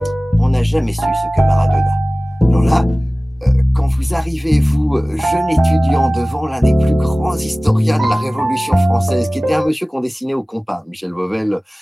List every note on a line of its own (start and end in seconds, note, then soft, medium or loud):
0.00 0.29 G1 medium
0.00 0.32 B4 medium
0.33 1.34 A1 medium
0.98 1.35 F5 medium
0.98 1.02 G#5 medium
1.03 1.37 A5 medium
1.37 2.39 G1 medium
1.37 1.70 E5 medium
1.37 1.72 G5 medium
1.69 1.73 F#5 soft
1.74 2.41 G5 medium
2.41 3.44 B1 medium
2.41 2.88 F3 soft
2.41 2.88 A3 soft
2.41 2.88 B3 soft
2.41 2.88 E4 soft
3.46 4.48 C2 medium
4.51 5.54 D2 medium
5.19 5.23 G#5 soft
5.23 5.55 F5 medium
5.23 5.57 A5 medium
5.57 6.59 E2 medium
5.57 5.90 E5 medium
5.57 5.92 G5 medium
5.89 5.93 F#5 soft
5.93 6.61 G5 medium
6.62 7.64 D2 medium
6.62 9.69 F#3 soft
6.62 9.69 A3 soft
6.62 9.69 C4 soft
6.62 9.69 E5 soft
7.67 8.69 A2 medium
7.99 8.03 B5 medium
8.04 8.37 C6 medium
8.38 8.72 A5 medium
8.72 9.69 F#2 medium
8.72 9.06 F5 medium
9.08 9.42 D5 medium
9.43 9.69 C5 medium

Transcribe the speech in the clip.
on n'a jamais su ce que Maradona. Alors là, euh, quand vous arrivez, vous, jeune étudiant, devant l'un des plus grands historiens de la Révolution française, qui était un monsieur qu'on dessinait au compas, Michel Vauvel,